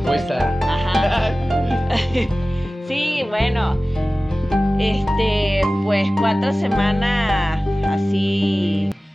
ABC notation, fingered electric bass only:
X:1
M:4/4
L:1/16
Q:"Swing" 1/4=108
K:Gm
V:1 name="Fingered electric bass" clef=bass
F,,, z F,,,6 F,,,8 | F,,,2 z6 C,,2 F,,,4 F,,,2 | G,,,4 G,,,4 G,,8 | G,,,4 G,,,4 G,,8 |]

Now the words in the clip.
Cuesta. Ajá. Sí, bueno. Este, pues cuatro semanas así,